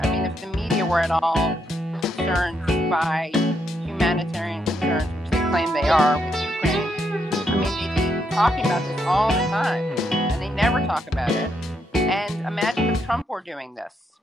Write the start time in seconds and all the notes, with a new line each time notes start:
0.03 E2 E3 A3 C#4 F#4, kick, closed hi-hat
0.37 closed hi-hat
0.54 E2, kick
0.70 E3 A3 C#4 F#4, snare, closed hi-hat
0.87 E2, muted clean electric guitar stroke, snare
1.03 closed hi-hat
1.35 E3 A3 C#4 F#4, kick, closed hi-hat
1.53 muted clean electric guitar stroke
1.69 E3, closed hi-hat
2.02 snare, closed hi-hat
2.19 E2 E3 A3 C#4 F#4
2.35 muted clean electric guitar stroke, kick, closed hi-hat
2.53 E2
2.68 E3 A3 C#4 F#4, kick, closed hi-hat
3.01 E3, closed hi-hat
3.34 E3 A3 C#4 F#4, snare, closed hi-hat
3.51 muted clean electric guitar stroke
3.67 closed hi-hat
3.85 E2
4.00 E3 A3 C#4 F#4, kick, closed hi-hat
4.17 E3, muted clean electric guitar stroke
4.33 G#2, closed hi-hat
4.66 F#2, snare, closed hi-hat
4.82 E3 A3 C#4 F#4
4.99 E2, muted clean electric guitar stroke, kick, closed hi-hat
5.32 E2 E3 G#3 B3 E4 F#4, kick, closed hi-hat
5.51 snare
5.66 closed hi-hat
5.82 C#2 F#4, kick
5.98 E3 G#3 B3 F#4, snare, closed hi-hat
6.15 E2, muted clean electric guitar stroke
6.32 A4, closed hi-hat
6.63 E3 G#3 B3 F#4, kick, closed hi-hat
6.68 G#4
6.80 muted clean electric guitar stroke
6.98 E3, closed hi-hat
7.19 F#4
7.32 G#4, snare, closed hi-hat
7.47 E2 E3 G#3 B3 F#4
7.64 E4, muted clean electric guitar stroke, kick, closed hi-hat
7.80 E2
7.96 E3 G#3 B3 F#4, kick, closed hi-hat
8.31 E3 F#4, closed hi-hat
8.47 kick
8.63 C#3 E3 G#3 B3 F#4 B4, snare, closed hi-hat
8.80 muted clean electric guitar stroke, snare
8.98 A4, closed hi-hat
9.13 C#2
9.29 E3 G#3 B3 F#4 B4, kick, closed hi-hat
9.45 E3, muted clean electric guitar stroke
9.64 closed hi-hat
9.96 G#2, snare, closed hi-hat
10.12 E3 G#3 B3 F#4
10.29 C#2, muted clean electric guitar stroke, kick, closed hi-hat
10.62 E2 E3 A3 C#4 F#4, kick, closed hi-hat
10.96 closed hi-hat
11.12 E2, kick
11.27 E3 A3 C#4 F#4, snare, closed hi-hat
11.45 E2, muted clean electric guitar stroke
11.62 closed hi-hat
11.94 E3 A3 C#4 F#4, kick, closed hi-hat
12.11 muted clean electric guitar stroke
12.28 E3, closed hi-hat
12.61 snare, closed hi-hat
12.77 E2 E3 A3 C#4 F#4
12.94 muted clean electric guitar stroke, kick, closed hi-hat
13.12 E2